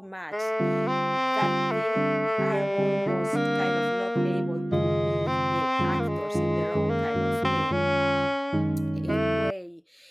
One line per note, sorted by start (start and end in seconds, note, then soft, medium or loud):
0.32 0.89 A3 medium
0.60 1.14 D3 medium
0.60 1.14 G3 medium
0.60 1.14 C4 medium
0.60 1.14 F4 medium
0.88 1.73 C4 loud
1.41 1.78 D3 medium
1.41 1.78 G3 medium
1.41 1.78 C4 medium
1.41 1.78 F4 medium
1.71 2.55 A3 medium
1.96 2.23 D3 medium
1.96 2.23 G3 medium
1.96 2.24 C4 medium
1.96 2.24 D4 medium
2.38 2.65 D3 medium
2.38 2.65 G3 medium
2.38 2.65 C4 medium
2.38 2.66 G4 medium
2.53 3.09 G3 medium
2.78 2.97 D3 medium
2.78 2.97 G3 medium
2.78 2.97 C4 soft
2.78 2.97 G4 medium
3.06 3.24 D3 medium
3.06 3.25 G3 medium
3.06 3.38 A3 medium
3.06 3.25 C4 medium
3.06 3.25 F4 medium
3.33 3.87 D3 medium
3.33 3.87 G3 soft
3.33 4.45 A#3 medium
3.33 3.87 C4 medium
3.33 3.87 D4 medium
4.16 4.70 D3 medium
4.16 4.70 G3 medium
4.16 4.70 C4 medium
4.16 4.70 F4 medium
4.72 5.59 F#2 medium
4.72 5.59 C#3 medium
4.72 5.59 D#3 medium
4.72 5.59 G#3 medium
4.72 5.29 G#3 medium
4.72 5.59 F4 medium
5.27 6.02 C4 medium
5.79 6.15 F#2 medium
5.79 6.15 D#3 medium
5.79 6.16 G#3 medium
5.79 6.16 C#4 medium
5.79 6.16 F4 medium
6.00 6.10 A#3 medium
6.08 6.92 G#3 medium
6.34 6.61 F#2 medium
6.34 6.61 D#3 medium
6.34 6.61 G#3 medium
6.34 6.62 C#4 medium
6.34 6.62 F4 medium
6.75 7.02 F#2 medium
6.75 7.02 D#3 medium
6.75 7.02 G#3 medium
6.75 7.02 C#4 medium
6.75 7.03 G#4 medium
6.90 7.44 A#3 medium
7.15 7.33 F#2 medium
7.15 7.34 D#3 soft
7.15 7.34 G#3 medium
7.15 7.34 C#4 medium
7.15 7.34 F#4 medium
7.42 7.61 F#2 medium
7.42 7.61 D#3 medium
7.42 7.61 G#3 medium
7.42 7.74 C4 medium
7.42 7.61 C#4 medium
7.42 7.61 F#4 medium
7.70 8.24 F#2 medium
7.70 8.24 D#3 medium
7.70 8.25 G#3 medium
7.70 8.24 C#4 medium
7.70 8.81 C#4 medium
7.70 8.25 F4 medium
8.53 9.07 F#2 medium
8.53 9.07 D#3 medium
8.53 9.07 G#3 medium
8.53 9.07 C#4 medium
8.53 9.07 D#4 medium
9.07 9.51 F2 medium
9.07 9.51 D3 medium
9.07 9.51 G3 medium
9.07 9.51 A3 medium
9.07 9.51 C4 medium
9.07 9.51 E4 medium